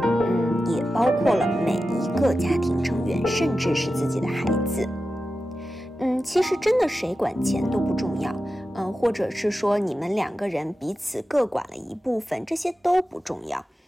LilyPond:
<<
  \new Staff \with { instrumentName = "Upright piano" } { \time 3/4 \key c \minor \tempo 4 = 63 << { r2. | r2. | r2 <g'' bes'' ees'''>4 | <c, g, g bes c' ees'>2.~ |
<c, g, g bes c' ees'>2. | } \\ { bes'16 a'16 bes'4 d''16 ees''16 f''4 | r8 f'4 a'8 bes'4 | c''2~ c''8 r8 | r2. |
r2. | } >> }
  \new Staff \with { instrumentName = "Upright piano" } { \clef bass \time 3/4 \key c \minor \tuplet 3/2 { bes,8 bes8 f8 d'8 bes8 f8 g8 f8 bes8 } | \tuplet 3/2 { f,8 f8 c8 bes8 f8 c8 d8 c8 f8 } | <ees, g bes ees'>2. | r2. |
r2. | }
>>